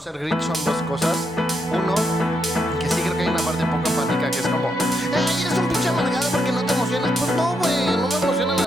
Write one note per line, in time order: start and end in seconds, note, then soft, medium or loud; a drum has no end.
0.30 4.05 E2 medium
0.30 0.42 E3 medium
0.30 4.05 E3 medium
0.30 0.42 A3 medium
0.30 0.43 B3 medium
0.30 4.05 B3 medium
0.30 0.43 E4 medium
0.30 4.05 A4 medium
0.30 0.43 B4 medium
0.55 open hi-hat medium
0.66 0.78 E3 medium
0.66 0.78 A3 medium
0.66 0.78 B3 medium
0.66 0.78 E4 medium
0.66 0.78 B4 medium
1.01 1.13 E3 medium
1.01 1.13 A3 medium
1.01 1.13 B3 medium
1.01 1.14 E4 medium
1.01 1.14 B4 medium
1.01 open hi-hat medium
1.14 open hi-hat medium
1.37 1.49 E3 medium
1.37 1.49 A3 medium
1.37 1.49 B3 medium
1.37 1.49 E4 medium
1.37 1.49 B4 medium
1.49 open hi-hat medium
1.72 1.84 E3 medium
1.72 1.84 A3 medium
1.72 1.84 B3 medium
1.72 1.84 E4 medium
1.72 1.85 B4 medium
1.96 2.15 E3 medium
1.96 2.15 A3 medium
1.96 2.15 B3 medium
1.96 2.15 E4 medium
1.96 2.15 A4 medium
1.96 open hi-hat medium
2.19 2.31 E3 medium
2.19 2.31 A3 medium
2.19 2.32 B3 medium
2.19 2.32 E4 medium
2.19 2.32 B4 medium
2.44 open hi-hat medium
2.55 2.67 E3 medium
2.55 2.67 A3 medium
2.55 2.67 B3 medium
2.55 2.67 E4 medium
2.55 2.67 B4 medium
2.90 3.02 E3 medium
2.90 3.02 A3 medium
2.90 3.02 B3 medium
2.90 3.03 E4 medium
2.90 3.03 B4 medium
2.90 open hi-hat medium
3.26 3.38 E3 medium
3.26 3.38 A3 medium
3.26 3.38 B3 medium
3.26 3.38 E4 medium
3.26 3.38 B4 medium
3.38 open hi-hat loud
3.61 3.73 E3 medium
3.61 3.73 A3 medium
3.61 3.73 B3 medium
3.61 3.73 E4 medium
3.61 3.74 B4 medium
3.85 4.04 A3 medium
3.85 4.04 B3 medium
3.85 4.04 E4 medium
3.85 4.04 A4 medium
3.85 open hi-hat loud
4.08 4.20 B2 medium
4.08 7.83 B2 medium
4.08 4.20 F#3 medium
4.08 8.64 F#3 medium
4.08 4.21 B3 medium
4.08 7.83 C#4 medium
4.08 4.21 C#4 medium
4.08 5.96 B4 medium
4.08 4.21 B4 medium
4.33 open hi-hat loud
4.44 4.56 B2 medium
4.44 4.56 F#3 medium
4.44 4.56 B3 medium
4.44 4.56 C#4 medium
4.44 4.56 B4 medium
4.79 4.91 B2 medium
4.79 4.91 F#3 medium
4.79 4.91 B3 medium
4.79 4.92 C#4 medium
4.79 4.92 B4 loud
4.79 open hi-hat medium
4.92 open hi-hat medium
5.15 5.27 B2 medium
5.15 5.27 F#3 medium
5.15 5.27 B3 medium
5.15 5.27 C#4 medium
5.15 5.27 B4 medium
5.27 open hi-hat loud
5.50 5.62 B2 medium
5.50 5.62 F#3 medium
5.50 5.62 B3 medium
5.50 5.62 C#4 medium
5.50 5.63 B4 medium
5.74 5.92 B2 medium
5.74 5.93 F#3 medium
5.74 5.93 B3 medium
5.74 5.93 C#4 medium
5.74 5.93 A4 medium
5.74 open hi-hat medium
5.97 6.09 B2 medium
5.97 6.09 F#3 medium
5.97 6.10 B3 medium
5.97 6.10 C#4 medium
5.97 7.85 A4 medium
5.97 6.10 B4 medium
6.22 open hi-hat loud
6.33 6.45 B2 medium
6.33 6.45 F#3 medium
6.33 6.45 B3 medium
6.33 6.45 C#4 medium
6.33 6.45 B4 medium
6.68 6.80 B2 medium
6.68 6.80 F#3 medium
6.68 6.80 B3 medium
6.68 6.81 C#4 medium
6.68 6.81 B4 loud
6.68 open hi-hat medium
7.04 7.16 B2 medium
7.04 7.16 F#3 medium
7.04 7.16 B3 medium
7.04 7.16 C#4 medium
7.04 7.16 B4 medium
7.16 open hi-hat loud
7.27 7.39 B2 medium
7.27 7.39 F#3 medium
7.27 7.39 B3 medium
7.27 7.40 C#4 medium
7.27 7.40 B4 medium
7.63 7.84 F#3 medium
7.63 7.84 B3 medium
7.63 7.84 C#4 medium
7.63 7.84 E5 medium
7.63 open hi-hat medium
7.86 8.64 F#2 medium
7.86 7.98 F#3 medium
7.86 7.98 C#4 medium
7.86 8.64 E4 medium
7.86 7.99 E4 medium
7.86 8.64 A4 medium
7.86 7.99 A4 medium
8.11 open hi-hat medium
8.22 8.34 F#3 medium
8.22 8.34 C#4 medium
8.22 8.34 E4 medium
8.22 8.34 A4 medium
8.22 8.42 C#5 medium
8.57 8.64 F#3 medium
8.57 8.64 C#4 medium
8.57 8.64 E4 medium
8.57 8.64 A4 loud
8.57 open hi-hat medium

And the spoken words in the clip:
ser Grinch son dos cosas. Uno, que sí creo que hay una parte poco empática que es como, ay, eres un pinche amargado porque no te emociona. Pues no, güey, no me emociona la